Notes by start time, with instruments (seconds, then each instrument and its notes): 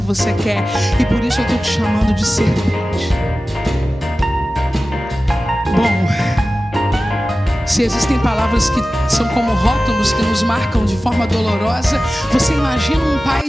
0.19 fingered electric bass G2, clean electric guitar F3 A#3 D4 F4, upright piano A#3 C4 D4 F4 G#4, closed hi-hat
0.37 fingered electric bass G#2, snare, closed hi-hat
0.56 clean electric guitar F3 A#3 D4 F4
0.73 fingered electric bass G2, upright piano A#3 C4 D#4 F#4 A#4, electric slide guitar G#5, closed hi-hat
0.92 fingered electric bass G#1, clean electric guitar D#3 G#3 C4 D#4, electric slide guitar D#5, kick, closed hi-hat
1.12 electric slide guitar A#4
1.29 fingered electric bass C#2, electric slide guitar G#5, snare, closed hi-hat
1.37 clean electric guitar D#3 G#3 C4 D#4
1.46 fingered electric bass F2, electric slide guitar D#5, snare, closed hi-hat
1.65 electric slide guitar A#4, muted clean electric guitar stroke
1.83 fingered electric bass G#2, clean electric guitar D#3 G#3 C4 D#4, electric slide guitar G#5, closed hi-hat
2.01 fingered electric bass F#2, electric slide guitar D#5, kick, closed hi-hat
2.23 electric slide guitar A#4
2.37 fingered electric bass F2, clean electric guitar D#3 G#3 C4 D#4, upright piano A#3 C4 D#4 F#4 G#4, electric slide guitar G#4, closed hi-hat
2.55 fingered electric bass F#2, snare, closed hi-hat
2.74 clean electric guitar D#3 G#3 C4 D#4
2.91 fingered electric bass F2, upright piano A#3 C#4 D#4 F4 G4, closed hi-hat
3.10 fingered electric bass D#1, clean electric guitar D#3 G3 A#3 D#4, kick, closed hi-hat
3.47 fingered electric bass G#1, snare, closed hi-hat
3.55 clean electric guitar D#3 G3 A#3 D#4
3.65 fingered electric bass C2, upright piano A#3 C#4 D#4 F4 G4, snare, closed hi-hat
3.83 muted clean electric guitar stroke
4.01 fingered electric bass D#2, clean electric guitar D#3 G3 A#3 D#4, closed hi-hat
4.19 fingered electric bass C#2, upright piano A#3 C#4 D#4 F4 G4, electric slide guitar A#5, kick, closed hi-hat
4.55 fingered electric bass C2, clean electric guitar D#3 G3 A#3 D#4, closed hi-hat
4.73 fingered electric bass C#2, snare, closed hi-hat
4.92 clean electric guitar D#3 G3 A#3 D#4
5.10 fingered electric bass C2, closed hi-hat
5.28 fingered electric bass A#1, clean electric guitar F3 A#3 D4 F4, electric slide guitar G#5, kick, closed hi-hat
5.49 electric slide guitar A#5
5.65 fingered electric bass D#2, upright piano A#3 C4 D4 F4 G#4, electric slide guitar G#5, closed hi-hat
5.74 clean electric guitar F3 A#3 D4 F4
5.83 fingered electric bass G2, electric slide guitar F5, snare, closed hi-hat
6.00 muted clean electric guitar stroke
6.19 fingered electric bass A#2, clean electric guitar F3 A#3 D4 F4, closed hi-hat
6.37 fingered electric bass G#2, electric slide guitar G#5, kick, closed hi-hat
6.73 fingered electric bass G2, clean electric guitar F3 A#3 D4 F4, upright piano A#3 C4 D4 F4 G#4, electric slide guitar A#5, closed hi-hat
6.92 fingered electric bass G#2, electric slide guitar G#5, kick, snare, closed hi-hat
7.10 clean electric guitar F3 A#3 D4 F4
7.29 fingered electric bass G2, electric slide guitar D#5, closed hi-hat
7.46 fingered electric bass D#1, clean electric guitar D#3 G3 A#3 D#4, kick, closed hi-hat
7.83 fingered electric bass G#1, upright piano A#3 C#4 D#4 F4 G4, harmonica G4, closed hi-hat
7.93 clean electric guitar D#3 G3 A#3 D#4
8.01 fingered electric bass C2, snare, closed hi-hat
8.20 harmonica A#4, muted clean electric guitar stroke
8.38 fingered electric bass D#2, clean electric guitar D#3 G3 A#3 D#4, harmonica C5, closed hi-hat
8.56 fingered electric bass C#2, upright piano A#3 C#4 D#4 F4 A#4, kick, closed hi-hat
8.77 harmonica D#5
8.93 fingered electric bass C2, clean electric guitar D#3 G3 A#3 D#4, closed hi-hat
9.11 fingered electric bass C#2, harmonica F5, snare, closed hi-hat
9.30 clean electric guitar D#3 G3 A#3 D#4
9.47 fingered electric bass C2, harmonica C5, closed hi-hat
9.65 fingered electric bass G#1, clean electric guitar D#3 G#3 C4 D#4, kick, closed hi-hat
10.03 fingered electric bass C#2, upright piano A#3 C4 D#4 F#4 G#4, snare, closed hi-hat
10.11 clean electric guitar D#3 G#3 C4 D#4
10.20 fingered electric bass F2, snare, closed hi-hat
10.38 muted clean electric guitar stroke
10.56 fingered electric bass G#2, clean electric guitar D#3 G#3 C4 D#4, closed hi-hat
10.75 fingered electric bass F#2, upright piano A#3 C4 D#4 F#4 A#4, kick, closed hi-hat
11.11 fingered electric bass F2, clean electric guitar D#3 G#3 C4 D#4, closed hi-hat
11.29 fingered electric bass F#2, snare, closed hi-hat
11.48 clean electric guitar D#3 G#3 C4 D#4
11.67 fingered electric bass F2, closed hi-hat
11.84 fingered electric bass D#1, clean electric guitar D#3 G3 A#3 D#4, harmonica D#5, kick, closed hi-hat
12.06 harmonica A#4
12.21 fingered electric bass G#1, harmonica C#5, snare, closed hi-hat
12.30 clean electric guitar D#3 G3 A#3 D#4
12.39 fingered electric bass C2, snare, closed hi-hat
12.43 harmonica A#4
12.58 harmonica D#5, muted clean electric guitar stroke
12.75 fingered electric bass D#2, clean electric guitar D#3 G3 A#3 D#4, harmonica A#4, closed hi-hat
12.94 fingered electric bass C#2, upright piano A#3 C#4 D#4 F4 G4, harmonica C#5, kick, closed hi-hat
13.15 harmonica A#4
13.30 fingered electric bass C2, clean electric guitar D#3 G3 A#3 D#4, closed hi-hat
13.34 harmonica F4 G4 A#4